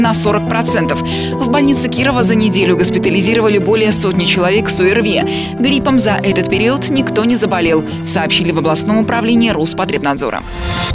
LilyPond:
\new Staff \with { instrumentName = "Nylon-string guitar" } { \time 3/4 \key e \minor \tempo 4 = 92 << { r4 b'8 r4. | r4 a'8 r4. | r4 g'8 r4. | \tuplet 3/2 { r4 e'8 r4 e'8 r4 dis'8 } |
r4 g'8 r4. | } \\ { \tuplet 3/2 { e8 e'8 b8~ b8 b8 g'8 b'8 g'8 b8 } | \tuplet 3/2 { b,8 fis8 a8~ a8 a8 dis'8 a'8 dis'8 a8 } | \tuplet 3/2 { e8 g8 e'8~ e'8 g8 e'8 g'8 e'8 g8 } | \tuplet 3/2 { c8 g8 g8 b,8 g8 g8 b,8 a8 a8 } |
\tuplet 3/2 { e8 g8 e'8~ e'8 g8 e'8 g'8 e'8 g8 } | } >> }